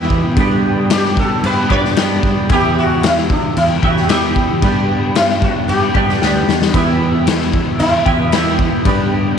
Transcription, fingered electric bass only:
Already playing: E2
0.37 G2
1.43 G2
1.70 G2
2.50 E2
3.57 E2
3.83 E2
4.62 G2
5.69 G2
5.95 G2
6.22 D2
6.48 E2
6.74 E2
7.80 E2
8.06 E2
8.85 G2

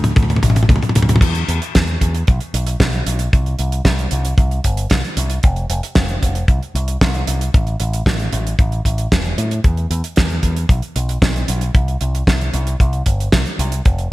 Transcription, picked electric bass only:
Already playing: D2
0.17 D2
0.43 A1
0.69 D2
0.96 D2
1.21 E2
1.48 E2
1.75 E2
2.01 E2
2.28 B1
2.54 B1
2.80 B1
3.06 B1
3.33 C2
3.59 C2
3.85 C2
4.12 C2
4.38 C2
4.64 G1
4.91 C2
5.17 C2
5.44 F1
5.70 F1
5.96 F1
6.23 F1
6.48 C2
6.75 C2
7.01 C2
7.27 C2
7.54 A1
7.80 A1
8.06 A1
8.33 A1
8.59 A1
8.85 A1
9.12 E1
9.38 A2
9.64 E2
9.90 E2
10.18 E2
10.43 E2
10.69 B1
10.96 B1
11.22 B1
11.48 B1
11.75 C2
12.01 C2
12.27 C2
12.54 C2
12.80 C2
13.06 G1
13.33 C2
13.59 C2
13.86 F1

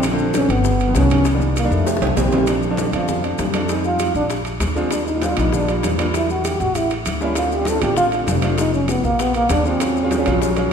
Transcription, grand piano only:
0.03 D3 F3 A3 C4
0.11 D3 F3 A3 C4
0.87 D#3 F3 A#3 B3
0.95 D#3 F3 A#3 B3
1.33 D#3 G3 A#3 D4
1.63 D#3 G3 A#3 D4
2.16 D#3 G3 A3 C4
2.31 D#3 G3 A3 C4
2.47 F3 A3 C4 D4
2.69 F3 A3 C4 D4
2.85 F3 A3 C4 D4
2.92 F3 A3 C4 D4
3.07 F3 A3 C4 D4
3.22 F3 A3 C4 D4
3.52 F3 A3 C4 D4
3.68 G3 G#3 C4 D#4
4.75 G#3 C4 D4 F4
4.90 G3 A#3 D4 F4
5.14 G3 A#3 D4 F4
5.29 G3 A#3 D4 F4
5.37 G3 A#3 D4 F4
5.52 G3 A#3 D4 F4
5.68 G3 A#3 D4 F4
5.98 G3 A#3 D4 F4
6.14 G3 A3 D4 F#4
7.21 G3 A#3 C#4 E4
7.36 A3 C4 D4 F4
7.59 A3 C4 D4 F4
7.74 A3 C4 D4 F4
7.82 A3 C4 D4 F4
7.96 A3 C4 D4 F4
8.11 A3 C4 D4 F4
8.42 A3 C4 D4 F4
8.58 G#3 B3 D#4 F4
9.65 G#3 B3 D4 F4
9.80 F#3 G#3 C#4 F4
10.03 F#3 G#3 C#4 F4
10.18 F#3 G#3 C#4 F4
10.26 F#3 G#3 C#4 F4
10.41 F#3 G#3 C#4 F4
10.56 F#3 G#3 C#4 F4

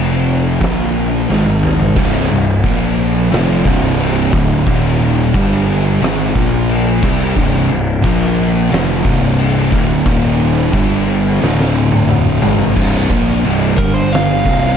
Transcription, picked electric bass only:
Already playing: F1
0.61 A#1
1.30 G#1
1.97 C1
2.31 C1
2.65 A#1
3.32 F1
3.66 C1
4.34 D1
4.67 D#1
5.34 G1
6.02 G#1
6.36 A#1
7.04 C2
7.36 C1
7.70 C1
8.04 A#1
8.72 F1
9.05 C1
9.72 D1
10.06 D#1
10.73 G1
11.42 D1
12.43 G#1
12.77 C1
13.10 A#1
13.45 C1
13.79 G1
14.46 C1

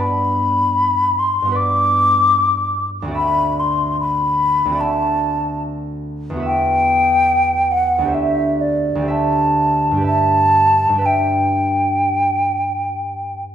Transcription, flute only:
0.01 B5
1.19 C6
1.56 D6
3.16 B5
3.60 C6
4.00 B5
4.81 A5
6.46 G5
7.71 F#5
8.15 E5
8.61 D5
9.10 A5
10.06 A5
11.06 G5

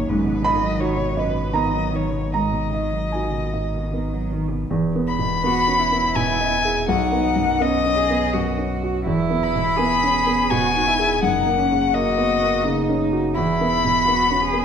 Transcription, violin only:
Already playing: C#5
0.09 B4
0.45 D#5
0.81 C#5
1.19 B4
1.55 D#5
1.95 C#5
2.35 D#5
5.07 B5
6.16 G#5
6.89 F#5
7.62 D#5
9.43 B5
10.50 G#5
11.23 F#5
11.94 D#5
13.35 B5

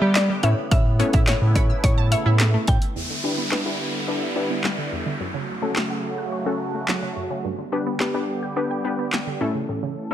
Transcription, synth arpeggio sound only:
0.02 G4
0.30 G3
0.72 C#3
1.00 B3
1.14 E4
1.28 C#5
1.56 B5
1.70 E6
1.98 A5
2.12 C#5
2.26 E4
2.54 A3
2.96 E2
3.10 D3
3.38 B3
3.52 E4
3.66 E5
4.08 D6
4.22 E5
4.50 B3
4.64 G3
4.78 D3
4.92 E2
5.06 D3
5.20 F#2
5.34 C#3
5.62 A3
5.76 F#4
5.90 F#5
6.18 F#6
6.32 C#6
6.46 F#5
6.74 A3
6.88 F#3
7.02 C#3
7.16 F#2
7.30 C#3
7.44 G2
7.58 D3
7.87 B3
8.01 G4
8.15 G5
8.43 G6
8.57 D6
8.71 G5
8.99 B3
9.13 G3
9.27 D3
9.41 A2
9.55 C#3
9.69 A2
9.83 C#3

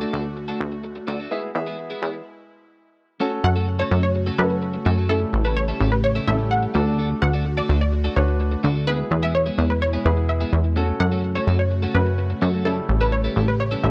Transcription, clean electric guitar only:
0.01 A3 D4 F#4 A4
0.13 A3 D4 F#4 A4
0.25 muted clean electric guitar stroke
0.37 muted clean electric guitar stroke
0.48 A3 D4 F#4 A4
0.72 muted clean electric guitar stroke
0.84 muted clean electric guitar stroke
0.96 muted clean electric guitar stroke
1.07 A3 D4 F#4 A4
1.19 A3 D4 F#4 A4
1.31 G#3 B3 E4 G#4
1.43 muted clean electric guitar stroke
1.55 muted clean electric guitar stroke
1.66 G#3 B3 E4 G#4
1.78 muted clean electric guitar stroke
1.90 G#3 B3 E4 G#4
2.02 G#3 B3 E4 G#4
2.14 muted clean electric guitar stroke
3.20 A3 C#4 F#4 A4
3.32 muted clean electric guitar stroke
3.44 muted clean electric guitar stroke
3.56 A3 C#4 F#4 A4
3.68 muted clean electric guitar stroke
3.79 A3 C#4 F#4 A4
3.91 A3 C#4 F#4 A4
4.03 muted clean electric guitar stroke
4.15 muted clean electric guitar stroke
4.26 A3 C#4 F#4 A4
4.38 muted clean electric guitar stroke
4.50 muted clean electric guitar stroke
4.62 muted clean electric guitar stroke
4.74 muted clean electric guitar stroke
4.85 A3 C#4 F#4 A4
4.97 A3 C#4 F#4 A4
5.09 G3 C#4 E4 A4
5.21 muted clean electric guitar stroke
5.33 muted clean electric guitar stroke
5.45 G3 C#4 E4 A4
5.56 muted clean electric guitar stroke
5.68 G3 C#4 E4 A4
5.80 G3 C#4 E4 A4
5.92 muted clean electric guitar stroke
6.04 muted clean electric guitar stroke
6.15 G3 C#4 E4 A4
6.27 muted clean electric guitar stroke
6.39 muted clean electric guitar stroke
6.51 muted clean electric guitar stroke
6.63 muted clean electric guitar stroke
6.74 A3 D4 F#4 A4
6.86 A3 D4 F#4 A4
6.98 A3 D4 F#4 A4
7.10 muted clean electric guitar stroke
7.22 muted clean electric guitar stroke
7.33 A3 D4 F#4 A4
7.46 muted clean electric guitar stroke
7.57 A3 D4 F#4 A4
7.69 A3 D4 F#4 A4
7.81 muted clean electric guitar stroke
7.93 muted clean electric guitar stroke
8.04 A3 D4 F#4 A4
8.16 muted clean electric guitar stroke
8.28 muted clean electric guitar stroke
8.40 muted clean electric guitar stroke
8.52 muted clean electric guitar stroke
8.63 A3 D4 F#4 A4
8.75 A3 D4 F#4 A4
8.87 G#3 B3 E4 G#4
8.99 muted clean electric guitar stroke
9.11 muted clean electric guitar stroke
9.22 G#3 B3 E4 G#4
9.34 muted clean electric guitar stroke
9.46 G#3 B3 E4 G#4
9.58 G#3 B3 E4 G#4
9.70 muted clean electric guitar stroke
9.81 muted clean electric guitar stroke
9.93 G#3 B3 E4 G#4
10.17 muted clean electric guitar stroke
10.29 muted clean electric guitar stroke
10.41 G#3 B3 E4 G#4
10.53 muted clean electric guitar stroke
10.64 muted clean electric guitar stroke
10.76 A3 C#4 F#4 A4
10.88 muted clean electric guitar stroke
11.00 muted clean electric guitar stroke
11.12 A3 C#4 F#4 A4
11.24 muted clean electric guitar stroke
11.35 A3 C#4 F#4 A4
11.47 A3 C#4 F#4 A4
11.59 muted clean electric guitar stroke
11.71 muted clean electric guitar stroke
11.82 A3 C#4 F#4 A4
11.94 muted clean electric guitar stroke
12.06 muted clean electric guitar stroke
12.18 muted clean electric guitar stroke
12.30 muted clean electric guitar stroke
12.41 A3 C#4 F#4 A4
12.53 A3 C#4 F#4 A4
12.65 G3 C#4 E4 A4
12.77 muted clean electric guitar stroke
12.89 muted clean electric guitar stroke
13.01 G3 C#4 E4 A4
13.12 muted clean electric guitar stroke
13.24 G3 C#4 E4 A4
13.36 G3 C#4 E4 A4
13.48 muted clean electric guitar stroke
13.60 muted clean electric guitar stroke
13.71 G3 C#4 E4 A4
13.83 muted clean electric guitar stroke

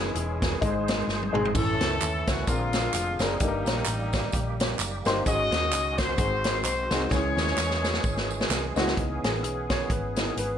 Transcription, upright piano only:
Already playing: G#2 G#3 C#4 E4 G#4
0.61 G#2 G#3 A3 G#4 D#5
0.67 C5
1.33 G#3 C4 D#4 G#4
1.53 A2 A3 C#4 E4 A4
2.47 A#2 C4 D4 G#4 A#4
3.20 C4 D4 G#4 A#4
3.40 G2 A#3 D#4 G4 A4
3.48 A#4
5.06 A#3 D#4 G4 C5
5.25 G#2 C#4 D#4 F#4 G#4
6.17 G#2 C4 D#4 F#4 G#4
6.91 C4 D#4 F#4 G#4
7.11 C#3 G#3 C#4 E4 G#4
8.76 G#3 C#4 E4 F#4
8.96 E3 B3 D#4
9.24 G#4
9.72 C#5
9.91 B4
10.16 E3 B3 D#4
10.39 B4

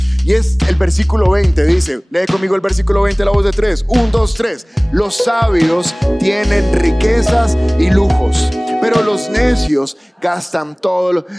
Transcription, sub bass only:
Already playing: B1
0.61 C#2
2.70 A1
3.11 E1
3.94 A1
4.17 E1
4.77 G#1
6.44 A1
7.28 C#2
9.36 G#1

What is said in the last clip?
Y es el versículo 20, dice, lee conmigo el versículo 20, la voz de tres, un, dos, tres. Los sabios tienen riquezas y lujos, pero los necios gastan todo.